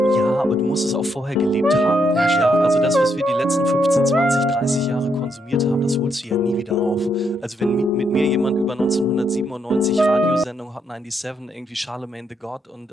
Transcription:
<<
  \new Staff \with { instrumentName = "Analog synth lead" } { \time 4/4 \key aes \mixolydian \tempo 4 = 115 c''8. r2 r16 ees''4 | f''8 ees''4 c''8 des''4.~ des''16 f''16~ | f''8. r2. r16 | r1 |
r2. ees''4 | }
  \new Staff \with { instrumentName = "Tine electric piano" } { \time 4/4 \key aes \mixolydian <aes c' ges' a'>8 r16 <aes c' ges' a'>4~ <aes c' ges' a'>16 r8 <aes c' ges' a'>4 <f des' ees' c''>8~ | <f des' ees' c''>8 r16 <f des' ees' aes'>4~ <f des' ees' aes'>16 r8 <f des' ees' des''>4 <des bes des' aes' c''>8~ | <des bes des' aes' c''>8 r16 <des bes des' aes' ees''>4~ <des bes des' aes' ees''>16 r8 <des bes des' aes' bes'>4 r8 | <aes f' ges' bes'>8 r16 <aes f' ges' a' bes'>4~ <aes f' ges' a' bes'>16 r8 <aes f' ges' aes'>4 <aes c' ges' a'>8~ |
<aes c' ges' a'>8 r16 <aes c' ges' a'>4~ <aes c' ges' a'>16 r8 <aes c' ges' a'>4 <f des' ees' c''>8 | }
>>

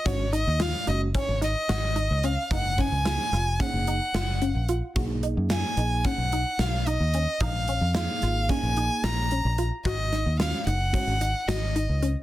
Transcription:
<<
  \new Staff \with { instrumentName = "Violin" } { \time 9/8 \key aes \dorian \tempo 4. = 74 des''8 ees''8 f''8 ees''8 des''8 ees''4. f''8 | ges''8 aes''4. ges''2 r8 | r4 aes''4 fis''4 f''8 dis''4 | f''4 f''4 aes''4 bes''4 r8 |
ees''4 f''8 ges''4. ees''4 r8 | }
  \new Staff \with { instrumentName = "Synth arpeggio sound" } { \time 9/8 \key aes \dorian ges'8 ees'8 f'8 ees'8 des'8 ees'8 ges'8 ees'8 des'8 | ees'8 des'8 f'8 f'8 des'8 ees'8 f'8 des'8 f'8 | fis'8 dis'8 f'8 dis'8 des'8 dis'8 fis'8 dis'8 des'8 | ees'8 des'8 f'8 f'8 des'8 ees'8 f'8 des'8 f'8 |
ges'8 ees'8 f'8 ees'8 des'8 ees'8 ges'8 ees'8 des'8 | }
  \new Staff \with { instrumentName = "Tine electric piano" } { \time 9/8 \key aes \dorian <aes des' ges'>8 r4 <aes des' ges'>8 r2 r8 | r4 <bes ees' aes'>8 r8 <bes ees' aes'>8 r4 f''4 | <ais dis' aes'>4. <ais dis' aes'>8 r2 r8 | r4 <bes ees' aes'>4 <bes ees' aes'>4. r4 |
r4 <aes des' ges'>8 r8 <aes des' ges'>8 r2 | }
  \new Staff \with { instrumentName = "Fingered electric bass" } { \clef bass \time 9/8 \key aes \dorian aes,,8. ees,8 r16 ges,,8 r16 aes,,8 r16 aes,,8. des,8 r16 | ges,,8. des,8 r16 f,,8 r16 ges,,8 r16 ges,,8. bes,,8 r16 | b,,8. fis,8 r16 ais,,8 r16 b,,8 r16 b,,8. dis,8 r16 | bes,,8. f,8 r16 aes,,8 r16 bes,,8 r16 bes,,8. bes,,8 r16 |
aes,,8. ees,8 r16 ges,,8 r16 aes,,8 r16 aes,,8. des,8 r16 | }
  \new DrumStaff \with { instrumentName = "Drums" } \drummode { \time 9/8 <hh bd>8 hh8 <hh sn>8 hh8 <hh bd>8 <hh sn>8 <hh sn>8 hh8 hh8 | <hh bd>8 <hh bd>8 <hh sn>8 <hh sn>8 <hh bd>8 hh8 <hh sn>8 hh8 hh8 | <hh bd>8 hh8 <hh sn>8 hh8 <hh bd>8 hh8 <hh sn>8 hh8 hh8 | <hh bd>8 hh8 <hh sn>8 <hh sn>8 <hh bd>8 hh8 <hh sn>8 hh8 hh8 |
<hh bd>8 <hh sn>8 <hh sn>8 hh8 <hh bd>8 hh8 <hh sn>8 hh8 hh8 | }
>>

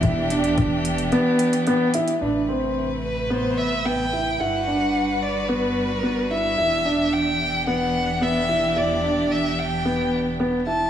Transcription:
<<
  \new Staff \with { instrumentName = "Violin" } { \time 4/4 \key e \minor \tempo 4 = 110 r1 | r4. b'8 c''8 e''8 g''4 | fis''4. d''8 b'4. e''8~ | e''4 g''4 fis''4 e''4 |
d''4 e''8 g''4 r4 a''8 | }
  \new Staff \with { instrumentName = "Grand piano" } { \time 4/4 \key e \minor e'8 d'4 r8 b4 b8 e'8 | d'8 c'4 r8 b4 b8 e'8 | e'8 d'4 r8 b4 b8 e'8 | e'8 d'4 r8 b4 b8 e'8 |
e'8 d'4 r8 b4 b8 e'8 | }
  \new Staff \with { instrumentName = "String quartet" } { \time 4/4 \key e \minor <e b d' g'>1 | <c a b'>1 | <g d' fis' b'>1 | <e b g'>1~ |
<e b g'>1 | }
  \new Staff \with { instrumentName = "Detuned saw bass" } { \clef bass \time 4/4 \key e \minor e,,2 r2 | a,,1 | g,,1 | e,,1~ |
e,,1 | }
  \new DrumStaff \with { instrumentName = "Drums" } \drummode { \time 4/4 <hh bd>8 hh16 hh16 <hh bd>8 hh16 hh16 hh8 hh16 hh16 hh8 hh16 hh16 | r4 r4 r4 r4 | r4 r4 r4 r4 | r4 r4 r4 r4 |
r4 r4 r4 r4 | }
>>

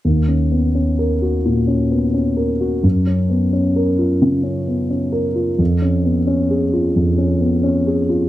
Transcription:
\new Staff \with { instrumentName = "Grand piano" } { \time 4/4 \key dis \minor \tempo 4 = 87 \tuplet 3/2 { dis,8 cis'8 b8 cis'8 ais'8 fis'8 ais,8 cis'8 b8 cis'8 ais'8 fis'8 } | \tuplet 3/2 { fis,8 cis'8 b8 cis'8 ais'8 eis'8 cis8 cis'8 b8 cis'8 ais'8 eis'8 } | \tuplet 3/2 { eis,8 cis'8 b8 cis'8 gis'8 eis'8 eis,8 cis'8 b8 cis'8 gis'8 eis'8 } | }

